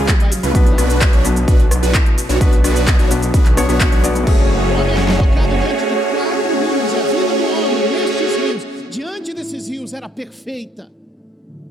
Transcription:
Already playing: C#3 G#3 C#4 F4 G#4
0.08 kick, clap, closed hi-hat, shaker
0.20 closed hi-hat
0.32 open hi-hat, shaker
0.43 C#2 C#4 F4 B4, closed hi-hat, shaker
0.54 B1 B2 B3 D4 F#4 B4, kick, closed hi-hat, shaker
0.66 closed hi-hat
0.78 B1 D4 F#4 B4, cross-stick, open hi-hat, shaker
0.90 closed hi-hat, shaker
1.01 kick, clap, closed hi-hat, shaker
1.13 B1 D4 F#4 C#5, closed hi-hat
1.24 B2 B3 D4 F#4 B4, open hi-hat, shaker
1.36 closed hi-hat, shaker
1.48 B1 D4 F#4 B4, kick, closed hi-hat, shaker
1.60 closed hi-hat
1.71 cross-stick, open hi-hat, shaker
1.83 B1 D4 F#4 B4, closed hi-hat, shaker
1.94 kick, clap, closed hi-hat, shaker
2.06 closed hi-hat
2.18 open hi-hat, shaker
2.29 B1 D4 F#4 C#5, closed hi-hat, shaker
2.40 B1 B2 B3 D4 F#4 B4, kick, closed hi-hat, shaker
2.53 closed hi-hat
2.64 B1 D4 F#4 B4, cross-stick, open hi-hat, shaker
2.76 closed hi-hat, shaker
2.87 kick, clap, closed hi-hat, shaker
2.99 B1 D4 F#4 C#5, closed hi-hat
3.10 B2 B3 D4 F#4 B4, open hi-hat, shaker
3.22 closed hi-hat, shaker
3.34 B1 D4 F#4 B4, kick, closed hi-hat, shaker
3.46 clap, closed hi-hat
3.57 B1 B2 B3 D4 F#4 C#5, cross-stick, open hi-hat, shaker
3.68 B1 B2 B3 D4 F#4 B4 C#5, closed hi-hat, shaker
3.80 kick, clap, closed hi-hat, shaker
3.92 B1 D4 F#4 C#5, closed hi-hat
4.03 B3 D4 F#4 D5, open hi-hat, shaker
4.15 closed hi-hat, shaker
4.25 F#1 A3 C#4 F#4 G#4 C#5, kick, crash
4.97 snare
5.08 snare
5.20 kick

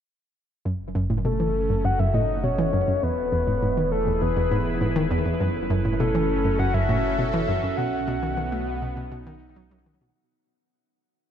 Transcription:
0.65 F#1 F#2 C#4
0.95 F#2
1.10 A2
1.24 B2 F#4 A4
1.40 E3
1.70 F#2 A4
1.84 F#2 F#5
1.99 F#2 E5
2.14 A2 D#5
2.44 B2 C#5
2.58 E3
2.73 F#2
2.88 F#2
3.03 E1 E2 E3 B4
3.25 B4
3.32 E2
3.38 E4 G#4
3.47 G#2
3.62 G#2 B5
3.77 D#3
3.92 A4
4.07 E2
4.22 E2 B4
4.37 E2
4.51 G#2
4.81 G#2
4.96 D#3
5.11 E2
5.26 E2
5.40 F#1 F#2 C#4
5.70 F#2
5.85 A2
5.91 F#4
6.00 B2 A4
6.15 E3
6.45 F#2 A4
6.59 F#2 F#5
6.74 F#2 E5
6.89 A2
7.19 B2
7.34 E3
7.47 F#2 E5
7.63 F#2
7.77 B1 B2 F#5
8.02 B3
8.08 B2
8.23 D#3
8.37 D#3
8.52 A3
8.82 B2 D#4
8.97 B2
9.12 B2
9.27 D#3
9.56 F#3
9.71 F#3
9.86 D#3
10.01 B2

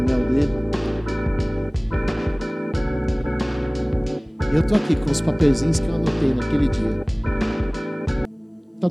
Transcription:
0.06 A1 E3 A3 B3 D4 G4, kick, closed hi-hat
0.42 kick, closed hi-hat
0.73 snare, closed hi-hat
1.06 E3 A3 B3 D4 G4, closed hi-hat
1.26 G1, kick
1.39 kick, closed hi-hat
1.74 A1, kick, closed hi-hat
1.90 E3 A3 B3 D4 G4, kick
2.08 snare, closed hi-hat
2.26 kick
2.39 E3 A3 B3 D4 G4, closed hi-hat
2.74 B1 D3 A3 B3 C#4 F#4, kick, closed hi-hat
3.08 kick, closed hi-hat
3.24 D3 A3 B3 C#4 F#4
3.39 D3 A3 B3 C#4 F#4, snare, closed hi-hat
3.75 closed hi-hat
3.93 A1, kick
4.07 closed hi-hat
4.26 muted fingered electric bass stroke
4.39 B1 D3 A3 B3 C#4 F#4, kick, closed hi-hat
4.61 kick
4.72 D3 A3 B3 C#4 F#4, snare, closed hi-hat
4.93 kick
5.06 A1 E3 A3 B3 D4 G4, closed hi-hat
5.39 A1 E3 A3 B3 D4 G4, kick, closed hi-hat
5.75 kick, closed hi-hat
6.06 snare, closed hi-hat
6.39 E3 A3 B3 D4 G4, closed hi-hat
6.59 G1, kick
6.72 kick, closed hi-hat
7.07 A1, kick, closed hi-hat
7.23 E3 A3 B3 D4 G4, kick
7.41 snare, closed hi-hat
7.60 kick
7.73 E3 A3 B3 D4 G4, closed hi-hat
8.07 B1 D3 A3 B3 C#4 F#4, kick, closed hi-hat

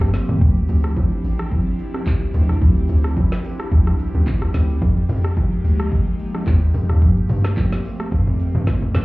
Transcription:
Already playing: F3 A3 A#3 C4 G4
0.01 G2, kick, cross-stick, shaker
0.14 snare, open hi-hat, shaker
0.29 F2, mid tom, shaker
0.41 D2 D4 E4, kick, low conga, shaker
0.56 shaker
0.69 D2, open hi-hat, high bongo, shaker
0.84 cross-stick, shaker
0.96 kick, high bongo, low conga, shaker
1.12 shaker
1.24 A1, open hi-hat, shaker
1.39 cross-stick, shaker
1.51 kick, low conga, shaker
1.66 shaker
1.79 open hi-hat, shaker
1.94 cross-stick, low bongo, shaker
2.06 C2, kick, clap, high bongo, shaker
2.22 shaker
2.34 D2, open hi-hat, low bongo, shaker
2.49 C2, cross-stick, shaker
2.62 D2, kick, low conga, shaker
2.76 shaker
2.89 D2, open hi-hat, high bongo, shaker
3.04 cross-stick, shaker
3.17 kick, high bongo, low conga, shaker
3.32 snare, shaker
3.45 open hi-hat, shaker
3.60 cross-stick, shaker
3.71 D2, kick, low conga, shaker
3.86 C2, cross-stick, shaker
3.99 open hi-hat, shaker
4.14 D2, low bongo, shaker
4.27 kick, clap, high bongo, shaker
4.42 C2, cross-stick, shaker
4.54 D2, snare, open hi-hat, low bongo, shaker
4.69 shaker
4.82 F2 G#3 A#3 D#4, kick, low conga, shaker
4.97 shaker
5.09 F2, open hi-hat, high bongo, shaker
5.24 cross-stick, shaker
5.37 kick, high bongo, low conga, shaker
5.52 shaker
5.64 D2, open hi-hat, shaker
5.79 cross-stick, shaker
5.91 kick, low conga, shaker
6.06 shaker
6.19 open hi-hat, shaker
6.34 cross-stick, low bongo, shaker
6.47 D#2, kick, clap, high bongo, shaker
6.62 shaker
6.74 F2, open hi-hat, low bongo, shaker
6.89 D#2, cross-stick, shaker
7.02 G2 A3 A#3 C4, kick, low conga, shaker
7.16 shaker
7.29 G2, open hi-hat, high bongo, shaker
7.44 cross-stick, snare, shaker
7.57 kick, clap, high bongo, low conga, shaker
7.72 snare, shaker
7.85 open hi-hat, shaker
8.00 cross-stick, shaker
8.11 G2, kick, low conga, shaker
8.27 F2, shaker
8.40 open hi-hat, shaker
8.55 G2, low bongo, shaker
8.67 kick, snare, high bongo, shaker
8.82 F2, shaker
8.94 G2, snare, open hi-hat, low bongo, shaker

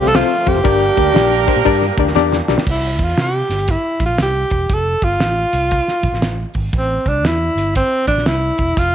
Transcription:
Already playing: C2 F3 A3 C4 F4 C5
0.06 A4, snare
0.15 C4 F4 A4 C5, snare, ride
0.46 F2 C4 F4 G4 A4 C5, kick, ride
0.55 F#1
0.64 G1 G2 G3 A#3 D4 G4 A#4 D5, kick, ride
0.97 D2 D4 G4 A#4 D5, kick, ride
1.14 A#1 D4 G4 A#4 D5, snare, ride
1.47 D4 G4 A#4 C5, kick, ride
1.56 A#2, ride
1.65 G2 D4 G4 A#4 D5, kick, ride
1.82 snare
1.97 D2 D4 G4 A#4 D5, kick, ride
2.08 snare
2.15 E2 D4 G4 A#4 D5, snare
2.33 snare
2.48 B1 D4 G4 A#4 D5, snare
2.58 snare
2.67 C2 E4, kick, crash
2.99 E2, kick, closed hi-hat
3.03 F4
3.09 closed hi-hat
3.18 C3 G4, snare, closed hi-hat
3.49 G1, snare, closed hi-hat
3.59 closed hi-hat
3.68 E4, kick, closed hi-hat
4.00 A1, kick, closed hi-hat
4.05 A#1 F4
4.18 C2 G4, snare, closed hi-hat
4.50 E1, kick, closed hi-hat
4.69 F1, kick, closed hi-hat
4.74 A4
5.02 G1 F4, kick, closed hi-hat
5.12 closed hi-hat
5.20 A1, snare, closed hi-hat
5.53 C2, closed hi-hat
5.71 kick, closed hi-hat
5.88 snare
6.03 A#1, kick, closed hi-hat
6.12 A1, snare
6.22 snare, closed hi-hat
6.54 G#1, kick, open hi-hat
6.73 A1, kick, closed hi-hat
6.77 C4
7.06 C2 D4, kick, closed hi-hat
7.24 E2 E4, snare, closed hi-hat
7.55 G1, closed hi-hat
7.75 C4, kick, closed hi-hat
8.07 A1 D4, kick, closed hi-hat
8.16 A#1, snare
8.26 C2 E4, snare, closed hi-hat
8.58 E1, kick, closed hi-hat
8.77 F1 F4, kick, closed hi-hat

